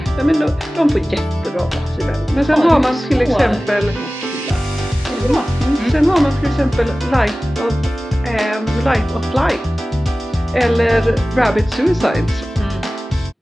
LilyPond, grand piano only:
\new Staff \with { instrumentName = "Grand piano" } { \time 4/4 \key a \minor \tempo 4 = 108 <d' e' g'>8 <d' e' g'>8 <d' e' g'>8 <d' e' a'>8 <d' e' a'>8 <d' e' g'>8 <d' e' a'>8 <d' e' a'>8 | <c' g' a'>8 <c' g' c''>8 <c' g' a'>8 <c' g' a'>8 <c' g' a'>8 <c' g' a'>8 <c' g' b'>8 <c' g' a'>8 | <b d' f' g'>8 <b d' f' g'>8 <b d' f' g'>8 <b d' f' g'>8 <b d' f' g'>8 <b d' f' a'>8 <b d' f' g'>8 <b d' f' g'>8 | <c' d' f' a'>8 <c' d' f' b'>8 <c' d' f' g'>8 <c' d' f' a'>8 <c' d' f' a'>8 <c' d' f' a'>8 <c' d' f' a'>8 <c' d' f' a'>8 |
<b d' e' g'>8 <b d' e' g'>8 <b d' e' g'>8 <b d' e' g'>8 <b d' e' g'>8 <b d' e' g'>8 <b d' e' g'>8 <b d' e' g'>8 | <a c' e' g'>8 <a c' e' a'>8 <a c' e' a'>8 <a c' e' g'>8 <a c' e' a'>8 <a c' e' g'>8 <a c' e' g'>8 <a c' e' a'>8 | }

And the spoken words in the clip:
Ja, men de, de får jättebra plats i bällen. Men sen Har man till exempel bokhylla. Är bra. Mm. Mm. Sen har man till exempel Life of, ehm, Life of Fly. Eller Rabbit Suicides. Mm.